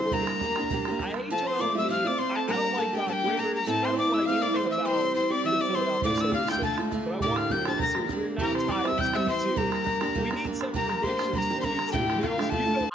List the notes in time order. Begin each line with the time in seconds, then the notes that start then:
Already playing: E3 G3 C4 G4 C5 C6
0.11 G3 A#3 D4 G4 A#4 A#5, bodhran
0.27 bodhran
0.41 G3 A#3 D4, bodhran
0.45 G4
0.56 D4 G4, bodhran
0.61 A#3, bodhran
0.70 G3 A#3 D4 G4, bodhran
0.85 G4, bodhran
0.89 A#3 D4
0.99 G3 A#3 D4, bodhran
1.04 G4
1.14 bodhran
1.30 F3 A3 C4 F4 A4 A5
1.47 C5 C6
1.59 F3 A3 C4 F4 D5 D6
1.75 A3 C4 F4 E5 E6
1.89 F3 A3 C4 F4 F5 F6
2.04 A3 C4 F4 D5 D6
2.18 F3 A3 C4 F4 C5 C6
2.36 A4 A5
2.48 G3 A#3 D4 G4 A#4 A#5
2.78 G3 A#3 D4 G4 A4 A5
2.93 A#3 D4 G4
2.97 G5
3.07 G3 A#3 D4 G4 A5
3.13 G5
3.24 A#3 D4 G4
3.37 G3 A#3 D4 G4 A#4 A#5
3.54 A#4 A#5
3.66 A2 E3 A3 C4 E4 A4 A5
3.82 C5 C6
3.95 E3 A3 C4 E4 D5 D6
4.12 A3 C4 E4 E5 E6
4.25 E3 A3 C4 F5 F6
4.29 E4
4.42 A3 C4 E4 D5 D6
4.54 E3 A3 C4 C5 C6
4.58 E4
4.71 E5 E6
4.84 C3 E3 G3 C4 G4 C5 C6
5.13 E3 G3 C4 G4 C5 C6
5.30 G3 C4 G4 D5 D6
5.44 E3 G3 C4 G4 E5 E6
5.60 G3 C4 G4 D5 D6
5.73 E3 G3 C4 G4 C5 C6
6.01 D2 A2 D3 A3 D4 D5 D6, bodhran
6.06 F4
6.18 E6, bodhran
6.32 D3 A3 D4 F5 F6, bodhran
6.36 F4
6.48 D3 A3 D4 F4 G5 G6, bodhran
6.55 bodhran
6.62 D3 A3 D4 F4 A5 A6, bodhran
6.78 D3 A3 D4 F4, bodhran
6.91 D3 A3 D4 F4, bodhran
7.20 D2 A2 D3 A#3 D4 G4 D5 D6, bodhran
7.36 F5 F6, bodhran
7.50 D3 A#3 D4 G4 G5 G6, bodhran
7.65 A#3 D4 G4 A5 A6, bodhran
7.70 D3, bodhran
7.79 D3 A#3 D4 A#5 A#6, bodhran
7.83 G4
7.95 D3 A#3 D4 G4, bodhran
8.09 D3 A#3 D4 G4, bodhran
8.38 C3 E3 G3 C4 G4 A#4, bodhran
8.43 A#5
8.55 C5 C6, bodhran
8.68 E3 G3 C4 G4 D5, bodhran
8.72 D6
8.84 G3 C4 G4 E5 E6, bodhran
8.92 bodhran
8.97 E3 G3 C4 G4 G5 G6, bodhran
9.13 G3 C4 G4 E5 E6, bodhran
9.26 E3 G3 C4 G4 C5 C6, bodhran
9.56 G3 A#3 D4 G4 A#4 A#5, bodhran
9.72 bodhran
9.84 G3 A#3 D4 G4, bodhran
10.01 A#3 D4 G4, bodhran
10.08 bodhran
10.15 G3 A#3 D4 G4, bodhran
10.30 A#3 D4 G4, bodhran
10.44 G3 A#3 D4 G4, bodhran
10.61 bodhran
10.74 G3 A#3 D4 G4 A#4 A#5, bodhran
10.89 bodhran
11.03 G3 A#3 D4 C5 C6, bodhran
11.08 G4
11.19 A#3 D4 G4, bodhran
11.33 G3 A#3 D4 G4 A#4 C6, bodhran
11.38 A#5
11.50 A#3 D4 G4
11.57 C5 C6
11.63 G3 A#3 D4 G4 A#4 A#5, bodhran
11.79 bodhran
11.87 A4
11.92 D2 A2 D3 A3 D4 F4 G4 G5, bodhran
12.10 bodhran
12.21 D3 A3 D4 F4 G5, bodhran
12.26 F5
12.38 D3 A3 D4 F4 G4, bodhran
12.50 D3 A3 D4 F4 A4 A5, bodhran
12.65 D3 A3 D4 F4
12.80 D3 A3 D4 F4, bodhran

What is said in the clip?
will give him that. I hate Joel Embiid. I, I don't like Doc Rivers. I don't like anything about the Philadelphia 76ers, but I want them to win the series. We're now tied at 2 2. We need some predictions from you two. Nils, you go